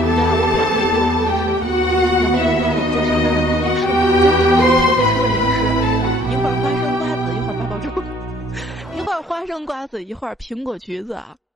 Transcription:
0.00 1.60 E2 medium
0.00 0.43 B3 medium
0.00 1.60 G4 medium
0.05 1.26 A4 loud
0.05 1.26 A5 loud
0.05 1.27 A5 medium
0.48 0.87 C4 medium
0.89 1.27 B3 medium
1.26 1.64 A3 medium
1.26 1.65 G4 medium
1.26 1.65 G5 medium
1.64 3.84 D#2 medium
1.64 3.83 B3 medium
1.64 2.37 F#4 loud
1.64 2.73 F#4 medium
1.64 2.36 F#5 loud
1.64 2.37 F#5 loud
2.38 2.74 E4 loud
2.38 2.75 E5 medium
2.74 3.65 D#4 loud
2.74 4.96 F#4 medium
2.74 3.65 D#5 loud
2.74 3.65 D#5 medium
3.65 3.84 F#4 loud
3.65 3.84 F#5 medium
3.65 3.85 F#5 medium
3.84 4.98 E2 medium
3.84 4.98 B3 loud
3.84 4.59 G4 loud
3.84 4.58 G5 loud
4.59 5.00 C5 loud
4.59 4.99 C6 loud
4.59 5.00 C6 loud
4.99 6.21 A1 medium
4.99 6.21 C4 medium
4.99 6.23 E4 medium
4.99 5.81 B4 loud
4.99 5.81 B5 medium
4.99 5.82 B5 medium
5.81 6.02 A4 loud
5.81 6.02 A5 medium
6.01 6.24 F#4 medium
6.01 6.23 F#5 medium
6.01 6.24 F#5 medium
6.22 7.51 B1 medium
6.22 7.54 B3 medium
6.22 7.51 E4 medium
6.22 7.54 G4 medium
6.22 7.50 G5 medium
6.22 7.52 G5 medium
7.54 8.61 B1 medium
7.54 8.61 D#4 medium
7.54 8.63 F#4 medium
8.87 9.06 E2 medium
8.87 9.06 B3 medium
8.87 9.06 E4 medium
8.87 9.06 G4 medium
8.87 9.06 E5 medium

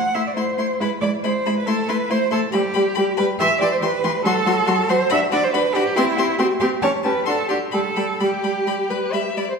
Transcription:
0.00 0.16 F#5 medium
0.14 0.23 A3 medium
0.14 0.22 E4 soft
0.14 0.28 E5 medium
0.14 0.23 C6 medium
0.26 0.36 D5 medium
0.36 0.44 A3 medium
0.36 0.44 E4 medium
0.36 0.79 C5 medium
0.36 0.45 C6 medium
0.57 0.65 A3 medium
0.57 0.66 E4 soft
0.57 0.66 C6 medium
0.80 0.88 G#3 medium
0.80 0.89 E4 medium
0.80 0.88 B4 medium
0.80 0.89 B5 medium
1.01 1.09 G#3 medium
1.01 1.10 E4 medium
1.01 1.09 D5 medium
1.01 1.11 B5 medium
1.23 1.31 G#3 medium
1.23 1.33 E4 medium
1.23 1.55 C5 medium
1.23 1.32 B5 medium
1.46 1.54 G#3 medium
1.46 1.54 E4 medium
1.46 1.54 B5 medium
1.57 1.68 B4 medium
1.66 1.75 A3 medium
1.66 1.76 E4 medium
1.66 1.90 A4 loud
1.66 1.75 C6 medium
1.88 1.97 A3 medium
1.88 1.97 E4 medium
1.88 2.12 B4 medium
1.88 1.97 C6 medium
2.10 2.19 A3 medium
2.10 2.18 E4 medium
2.10 2.31 C5 loud
2.10 2.18 C6 medium
2.31 2.40 A3 medium
2.31 2.39 E4 medium
2.31 2.40 A4 loud
2.31 2.39 C6 medium
2.52 2.62 G3 medium
2.52 3.16 G4 medium
2.52 2.62 G4 medium
2.52 2.60 B5 medium
2.74 2.83 G3 medium
2.74 2.84 G4 medium
2.74 2.82 B5 medium
2.95 3.05 G3 medium
2.95 3.05 G4 medium
2.95 3.03 B5 medium
3.17 3.27 G3 medium
3.17 3.26 G4 medium
3.17 3.25 B4 loud
3.17 3.25 B5 medium
3.39 3.48 E3 medium
3.39 3.48 G4 medium
3.39 3.59 E5 loud
3.39 3.48 C6 medium
3.60 3.69 E3 medium
3.60 3.68 G4 medium
3.60 3.71 D5 loud
3.60 3.70 C6 medium
3.72 3.76 C5 loud
3.82 3.90 E3 medium
3.82 3.90 G4 medium
3.82 4.24 B4 loud
3.82 3.90 C6 medium
4.04 4.12 E3 medium
4.04 4.12 G4 medium
4.04 4.12 C6 medium
4.25 4.33 F#3 medium
4.25 4.33 F#4 medium
4.25 4.91 A4 loud
4.25 4.34 C6 medium
4.46 4.54 F#3 medium
4.46 4.54 F#4 medium
4.46 4.55 C6 medium
4.66 4.76 F#3 medium
4.66 4.74 F#4 medium
4.66 4.75 C6 medium
4.89 4.98 F#3 medium
4.89 4.97 F#4 medium
4.89 5.10 C5 loud
4.89 4.97 C6 medium
5.10 5.19 D4 medium
5.10 5.19 F#4 medium
5.10 5.19 E5 loud
5.10 5.18 B5 medium
5.32 5.40 D4 medium
5.32 5.40 F#4 medium
5.32 5.45 D5 loud
5.32 5.40 B5 medium
5.44 5.53 C5 loud
5.53 5.62 D4 medium
5.53 5.61 F#4 medium
5.53 5.76 B4 loud
5.53 5.62 B5 medium
5.75 5.84 D4 medium
5.75 5.83 F#4 medium
5.75 5.98 G4 loud
5.75 5.83 B5 medium
5.96 6.06 C4 loud
5.96 6.38 E4 loud
5.96 6.04 G4 medium
5.96 6.05 C6 medium
6.17 6.26 C4 medium
6.17 6.25 G4 medium
6.17 6.26 C6 medium
6.38 6.47 C4 medium
6.38 6.46 F#4 medium
6.38 6.47 G4 medium
6.38 6.47 C6 medium
6.60 6.70 C4 medium
6.60 6.68 G4 medium
6.60 6.68 G4 loud
6.60 6.68 C6 medium
6.82 6.91 C#4 medium
6.82 6.90 G4 medium
6.82 6.90 C#5 loud
6.82 6.90 A5 medium
7.03 7.13 C#4 medium
7.03 7.12 G4 medium
7.03 7.26 B4 medium
7.03 7.11 A5 medium
7.26 7.35 D4 medium
7.26 7.35 F#4 medium
7.26 7.48 A4 medium
7.26 7.34 C6 medium
7.49 7.58 D4 medium
7.49 7.59 F#4 medium
7.49 7.57 G4 loud
7.49 7.57 C6 medium
7.72 7.82 G3 medium
7.72 7.81 G4 medium
7.72 8.22 A4 medium
7.72 7.80 B5 medium
7.96 8.05 G3 medium
7.96 8.04 G4 medium
7.96 8.04 B5 medium
8.20 8.29 G3 medium
8.20 9.36 G4 medium
8.20 8.91 G4 medium
8.20 8.28 B5 medium
8.43 8.51 G3 medium
8.43 8.52 B5 medium
8.66 8.74 G3 medium
8.66 8.75 B5 medium
8.90 8.98 G3 medium
8.90 9.14 B4 medium
8.90 8.98 B5 medium
9.13 9.21 G3 medium
9.13 9.39 E5 medium
9.13 9.21 B5 medium
9.36 9.44 G3 medium
9.36 9.49 D5 medium
9.36 9.45 B5 medium
9.50 9.59 C5 medium

